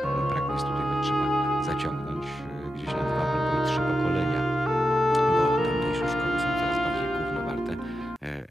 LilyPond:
<<
  \new Staff \with { instrumentName = "Cor anglais" } { \time 3/4 \key des \major \tempo 4 = 66 des''8 aes'2 r8 | ees'4 f'4 a'4 | bes'8 f'2 r8 | }
  \new Staff \with { instrumentName = "Harp" } { \time 3/4 \key des \major <des, f aes des' f'>16 f'16 ees'16 f'16 ees'16 f'16 ges'16 f'16 aes16 f'16 des'16 f'16 | c,16 f'16 ees'16 f'16 ees'16 f'16 g'16 f'16 bes16 f'16 d'16 f'16 | bes,,16 f'16 d'16 f'16 fes'16 f'16 g'16 f'16 bes16 f'16 c'16 f'16 | }
>>